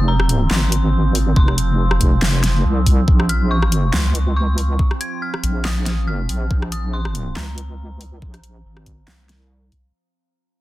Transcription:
0.00 0.49 F1 loud
0.00 9.98 F3 medium
0.00 9.98 C4 medium
0.08 0.52 A#5 loud
0.20 cross-stick medium
0.29 closed hi-hat medium
0.51 1.35 G#1 loud
0.51 1.11 C6 loud
0.51 snare loud
0.51 clap medium
0.72 closed hi-hat medium
1.15 open hi-hat medium
1.36 2.63 F1 loud
1.36 2.18 C6 medium
1.36 kick loud
1.48 cross-stick medium
1.58 closed hi-hat medium
1.91 cross-stick medium
2.01 kick medium
2.01 closed hi-hat medium
2.22 snare loud
2.22 clap medium
2.44 snare medium
2.44 closed hi-hat medium
2.65 3.06 C2 loud
2.86 kick medium
2.86 open hi-hat medium
3.08 3.92 A#1 loud
3.08 kick loud
3.20 cross-stick medium
3.29 3.51 F6 loud
3.29 closed hi-hat medium
3.51 3.95 C#6 loud
3.62 cross-stick medium
3.72 closed hi-hat medium
3.94 4.78 C#2 loud
3.94 4.38 C6 loud
3.94 snare loud
3.94 clap medium
4.15 closed hi-hat medium
4.36 4.76 C#6 loud
4.58 open hi-hat loud
4.79 kick loud
4.91 cross-stick medium
5.01 5.23 G#6 loud
5.01 closed hi-hat medium
5.22 5.66 F6 loud
5.34 cross-stick medium
5.43 6.28 A#1 loud
5.43 closed hi-hat medium
5.65 6.09 D#6 loud
5.65 snare loud
5.65 clap medium
5.86 snare medium
5.86 closed hi-hat medium
6.07 6.48 F6 loud
6.29 6.49 A#1 loud
6.29 open hi-hat loud
6.51 7.35 A#1 loud
6.51 kick loud
6.62 cross-stick medium
6.72 6.94 D#6 loud
6.72 closed hi-hat medium
6.93 7.38 C6 loud
7.05 cross-stick medium
7.15 closed hi-hat medium
7.36 8.21 C#2 medium
7.36 9.47 A#5 medium
7.36 snare loud
7.36 clap medium
7.58 closed hi-hat medium
8.01 open hi-hat loud
8.22 8.63 A#1 loud
8.22 kick loud
8.34 cross-stick medium
8.34 closed hi-hat soft
8.44 closed hi-hat medium
8.65 9.06 G#1 loud
8.77 cross-stick medium
8.86 kick medium
8.86 closed hi-hat medium
9.08 9.92 C2 loud
9.08 snare loud
9.08 clap medium
9.29 snare medium
9.29 closed hi-hat medium
9.72 kick medium
9.72 open hi-hat loud

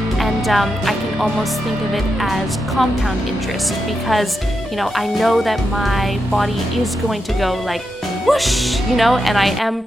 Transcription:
0.00 0.10 A2 medium
0.00 0.10 E3 medium
0.00 0.10 A3 medium
0.00 0.14 A4 medium
0.11 0.53 B0 loud
0.11 0.54 B1 medium
0.11 0.55 F#2 loud
0.11 0.55 B2 medium
0.11 0.58 F#5 loud
0.11 kick loud
0.11 crash medium
0.56 0.81 B0 medium
0.56 0.78 B1 medium
0.56 0.78 F#2 medium
0.56 0.85 E5 medium
0.56 crash medium
0.82 1.95 D1 loud
0.82 1.98 D2 loud
0.82 1.98 A2 loud
0.82 1.98 D3 loud
0.82 2.23 D5 medium
0.82 snare loud
0.82 crash medium
1.27 crash medium
1.54 crash medium
1.99 2.25 A1 medium
1.99 2.26 A2 medium
1.99 2.26 E3 loud
1.99 2.26 A3 loud
1.99 kick loud
1.99 crash medium
2.26 2.68 D1 loud
2.26 2.70 D2 loud
2.26 2.70 A2 loud
2.26 2.71 D3 loud
2.26 snare medium
2.49 high tom medium
2.71 2.96 B1 loud
2.71 2.98 B2 loud
2.71 2.98 F#3 loud
2.71 2.98 B3 loud
2.71 mid tom medium
2.84 floor tom loud
2.98 3.66 B0 medium
2.98 3.69 B1 medium
2.98 3.70 F#2 loud
2.98 3.70 B2 medium
2.98 kick loud
2.98 crash loud
3.42 open hi-hat medium
3.47 3.70 D5 loud
3.70 4.12 E1 medium
3.70 4.14 E2 medium
3.70 4.14 B2 loud
3.70 4.14 E3 loud
3.70 3.94 E5 medium
3.70 snare loud
3.70 open hi-hat medium
3.95 4.18 D5 medium
4.14 open hi-hat medium
4.20 4.42 D5 loud
4.42 4.65 E5 medium
4.42 kick loud
4.42 open hi-hat medium
4.66 4.89 D5 medium
4.86 open hi-hat medium
4.91 5.60 F#5 medium
5.14 snare loud
5.14 open hi-hat medium
5.58 5.84 B1 loud
5.58 5.84 B2 medium
5.58 5.85 F#3 medium
5.58 5.85 B3 loud
5.58 kick loud
5.58 open hi-hat medium
5.85 6.53 B0 loud
5.85 6.56 B1 medium
5.85 6.57 F#2 medium
5.85 6.56 B2 medium
5.85 kick loud
5.85 open hi-hat medium
6.30 open hi-hat medium
6.56 6.99 E1 medium
6.56 7.01 E2 loud
6.56 7.01 B2 loud
6.56 7.01 E3 loud
6.56 snare loud
6.56 open hi-hat medium
7.02 open hi-hat medium
7.29 7.52 F#5 loud
7.29 kick loud
7.29 open hi-hat medium
7.54 7.77 E5 medium
7.75 open hi-hat medium
7.79 8.01 B4 medium
8.01 8.25 F#5 loud
8.01 snare loud
8.01 open hi-hat medium
8.27 8.49 E5 medium
8.46 8.71 B1 medium
8.46 8.72 B2 medium
8.46 8.72 F#3 loud
8.46 8.73 B3 loud
8.46 8.72 B4 loud
8.46 kick loud
8.46 open hi-hat medium
8.73 9.41 B0 loud
8.73 9.44 B1 medium
8.73 9.44 F#2 medium
8.73 9.44 B2 medium
8.73 8.96 F#5 loud
8.73 kick loud
8.73 crash loud
8.97 9.20 E5 loud
9.18 9.44 B4 loud
9.18 open hi-hat medium
9.44 9.59 E1 medium
9.44 9.59 E2 medium
9.44 9.59 B2 loud
9.44 9.59 E3 loud
9.44 9.59 B4 loud
9.44 snare loud
9.44 open hi-hat loud

